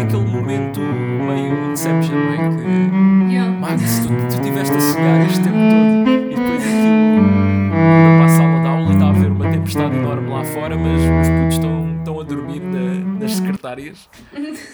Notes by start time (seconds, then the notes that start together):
0.03 A2
0.33 B2
0.45 C#3
0.77 D3
0.92 B2
1.19 C#3
1.50 D3
1.79 E3
2.10 D3
2.38 E3
2.64 F#3
2.92 G3
3.21 F#3
3.66 E3
3.79 A#2
4.08 B2
4.40 C#3
4.69 D3
4.96 E3
5.24 F#3
5.51 A3
6.06 C4
6.35 B3
6.62 A3
7.17 G2 G3
7.73 E3
8.85 G2
9.15 F#3
9.44 E3
9.75 D3
9.90 C3
10.04 B2
10.34 D#3
10.66 E2 E3
12.27 D3
12.44 E3
12.58 F#3
13.04 G3
13.18 A3
13.34 F#3
13.47 G3